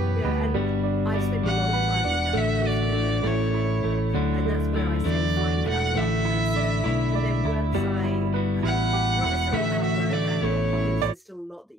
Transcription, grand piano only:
0.00 0.50 E3 medium
0.00 0.25 B3 medium
0.00 0.57 G4 medium
0.25 0.54 B3 medium
0.55 2.30 G3 medium
0.83 1.42 D4 medium
1.14 2.30 D5 medium
1.43 2.03 D4 medium
1.73 2.32 B4 medium
2.04 2.33 D4 medium
2.33 2.91 A3 medium
2.62 3.21 F#4 medium
2.92 3.21 A3 medium
3.23 3.83 A3 medium
3.54 4.13 E4 medium
3.84 4.13 A3 medium
4.14 5.91 D3 medium
4.46 5.04 A3 medium
4.76 5.92 A4 medium
5.06 5.65 A3 medium
5.37 5.94 F#4 medium
5.67 5.94 A3 medium
5.96 7.70 A3 medium
6.25 6.82 E4 medium
6.56 7.14 D5 medium
6.84 7.44 E4 medium
7.15 7.73 D5 medium
7.45 7.74 E4 medium
7.75 9.49 G3 medium
8.04 8.62 E4 medium
8.34 9.50 B4 medium
8.63 9.21 E4 medium
8.93 9.51 G4 medium
9.23 9.52 E4 medium
9.52 10.10 A3 medium
9.81 10.40 F#4 medium
10.11 10.41 A3 medium
10.43 11.01 A3 medium
10.73 11.15 E4 medium
11.02 11.15 A3 medium
11.02 11.15 D5 loud

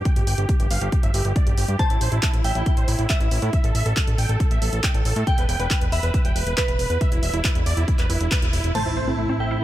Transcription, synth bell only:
1.79 2.36 A5 loud
2.44 3.01 G5 medium
3.10 3.66 E5 medium
5.27 5.84 G5 loud
5.92 6.49 E5 medium
6.57 7.14 B4 medium
8.75 9.32 A5 loud
9.40 9.63 G5 medium

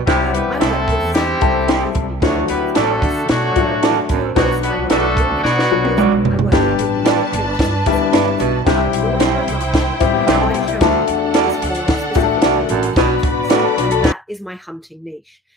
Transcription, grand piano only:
0.07 0.90 G3 medium
0.07 0.90 C4 medium
0.07 0.90 E4 medium
0.07 0.90 G4 medium
1.41 2.03 G3 medium
1.41 2.04 C4 medium
1.41 2.04 E4 medium
1.41 2.04 A4 loud
2.23 3.05 F#3 medium
2.23 3.05 A3 medium
2.23 3.05 D4 medium
2.23 3.05 F#4 loud
3.56 4.18 F#3 medium
3.56 4.18 A3 medium
3.56 4.19 D4 medium
3.56 4.19 F#4 loud
4.36 5.19 F#3 medium
4.36 5.19 B3 medium
4.36 5.19 D4 medium
4.36 5.20 F#4 loud
5.71 6.33 F#3 medium
5.71 6.34 B3 medium
5.71 6.34 D4 medium
5.71 6.34 F#4 medium
6.52 7.35 G3 medium
6.52 7.35 B3 medium
6.52 7.35 D4 medium
6.52 7.35 G4 loud
7.87 8.49 G3 medium
7.87 7.93 A3 medium
7.87 8.49 D4 medium
7.87 8.49 E4 medium
7.94 8.52 B3 medium
8.66 9.49 G3 medium
8.66 9.49 C4 medium
8.66 9.49 E4 medium
8.66 9.49 G4 medium
10.00 10.63 G3 medium
10.00 10.63 C4 medium
10.00 10.63 E4 medium
10.00 10.63 G4 loud
10.81 11.64 A3 medium
10.81 11.64 D4 medium
10.81 11.64 F#4 medium
10.81 11.65 A4 loud
12.16 12.78 A3 medium
12.16 12.79 D4 medium
12.16 12.78 F#4 medium
12.16 12.22 G4 medium
12.23 12.82 A4 medium
12.97 13.80 B3 medium
12.97 13.80 D4 medium
12.97 13.80 F#4 medium
12.97 13.80 B4 loud

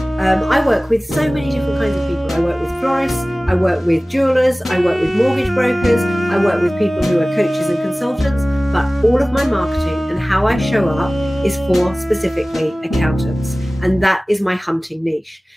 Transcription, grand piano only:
0.00 1.10 F#3 medium
0.00 1.11 G#3 soft
0.00 1.10 B3 soft
0.00 1.12 D#4 medium
0.00 1.11 A#4 soft
1.09 5.83 D#3 soft
1.09 5.84 B3 soft
1.09 3.08 C#4 soft
1.09 5.84 G#4 soft
1.14 3.09 D#4 medium
3.09 5.83 A#3 soft
3.09 5.84 C#4 soft
3.09 5.84 D#4 soft
3.09 5.85 F5 soft
5.82 10.54 F#3 medium
5.82 8.17 G#3 soft
5.82 8.19 C#4 soft
5.82 10.55 A#4 soft
5.87 10.56 D#4 medium
8.18 10.51 G#3 soft
8.18 10.55 C#4 soft
10.49 12.89 E3 soft
10.49 12.91 G#3 soft
10.55 12.92 B3 soft
10.55 12.94 C#4 soft
10.60 12.95 D#5 soft
12.90 14.05 A#2 soft
12.90 14.05 G3 soft
12.90 14.05 C4 soft
12.90 14.05 D4 soft
12.95 14.05 E4 medium

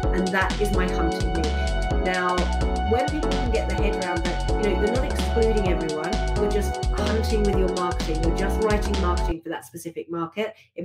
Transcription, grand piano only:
0.03 0.20 F#3 medium
0.03 0.20 A3 medium
0.03 0.20 C#4 medium
0.03 0.20 E4 medium
0.03 0.20 A4 medium
0.74 1.89 F#3 medium
0.74 1.89 A3 medium
0.74 1.89 C#4 medium
0.74 1.89 E4 medium
0.74 1.89 A4 medium
1.91 2.02 F#3 medium
1.91 2.02 B3 medium
1.91 2.02 C#4 medium
1.91 2.02 E4 medium
1.91 2.02 G#4 medium
2.61 2.72 F#3 medium
2.61 2.72 B3 medium
2.61 2.73 C#4 medium
2.61 2.72 E4 medium
2.61 2.73 A4 medium
3.23 3.35 F#3 medium
3.23 3.35 B3 medium
3.23 3.35 C#4 medium
3.23 3.35 E4 medium
3.23 3.35 A4 loud
3.78 3.95 F#3 medium
3.78 3.95 A3 medium
3.78 3.95 C#4 medium
3.78 3.95 E4 medium
3.78 3.95 A4 medium
4.48 5.64 F#3 medium
4.48 5.64 A3 medium
4.48 5.64 C#4 medium
4.48 5.64 E4 medium
4.48 5.64 A4 medium
5.66 5.77 F#3 medium
5.66 5.77 G#3 medium
5.66 5.77 B3 medium
5.66 5.77 D#4 medium
5.66 5.77 F#4 medium
6.36 6.48 F#3 medium
6.36 6.48 G#3 medium
6.36 6.48 B3 medium
6.36 6.48 D#4 medium
6.36 6.48 G#4 medium
6.98 7.10 F#3 medium
6.98 7.10 G#3 medium
6.98 7.10 B3 medium
6.98 7.10 D#4 medium
6.98 7.10 G#4 loud
7.53 7.70 F#3 medium
7.53 7.70 A3 medium
7.53 7.70 C#4 medium
7.53 7.70 E4 medium
7.53 7.70 A4 medium
8.24 9.32 F#3 medium
8.24 9.32 A3 medium
8.24 9.32 C#4 medium
8.24 9.32 E4 medium
8.24 9.32 A4 medium

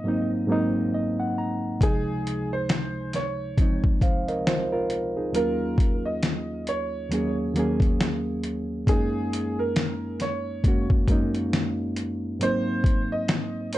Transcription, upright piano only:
0.00 0.28 D#5 medium
1.83 2.48 G#4 loud
2.53 3.11 C5 medium
3.16 3.80 C#5 medium
5.36 6.01 A#4 medium
6.05 6.67 D#5 medium
6.69 7.34 C#5 medium
8.89 9.58 G#4 loud
9.59 10.17 A#4 medium
10.22 10.87 C#5 medium
12.43 13.07 C5 loud
13.12 13.70 D#5 medium

